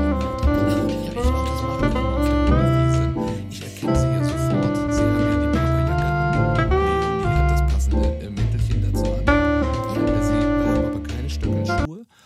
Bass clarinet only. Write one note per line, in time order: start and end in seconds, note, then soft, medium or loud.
0.12 0.44 A2 medium
0.46 0.88 A2 medium
1.13 1.55 A2 medium
1.58 1.78 A2 medium
1.81 1.86 B2 medium
1.95 2.14 A2 medium
2.14 2.47 A2 medium
2.47 3.11 C3 medium
3.86 4.22 C3 medium
4.21 4.34 B2 medium
4.32 4.56 C3 medium
4.55 4.87 A2 medium
4.88 5.50 A2 medium
5.54 5.88 C3 medium
5.87 6.55 D3 medium
6.56 6.61 C3 medium
6.67 7.24 E3 medium
7.23 7.70 D3 medium
9.26 9.61 A2 medium
9.61 9.94 A2 medium
9.95 11.05 A2 medium